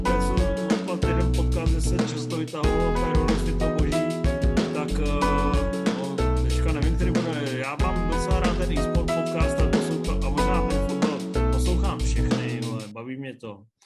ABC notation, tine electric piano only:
X:1
M:4/4
L:1/16
Q:"Swing 16ths" 1/4=93
K:E
V:1 name="Tine electric piano"
[F,CEA]3 [F,CEA]3 [B,,B,DA]4- [B,,B,DA] [B,,B,DA]4 z | [E,B,FG]3 [E,B,FG]3 [E,B,FG]4- [E,B,FG] [E,B,FG] [E,B,FG]2 [F,CEA]2 | [F,CEA]3 [F,CEA]3 [B,,B,DA]4- [B,,B,DA] [B,,B,DA]4 z | [E,B,FG]3 [E,B,FG]3 [E,B,FG]4- [E,B,FG] [E,B,FG] [E,B,FG]2 [F,CEA]2 |
[F,CEA]3 [F,CEA]3 [B,,B,DA]4- [B,,B,DA] [B,,B,DA]4 z |]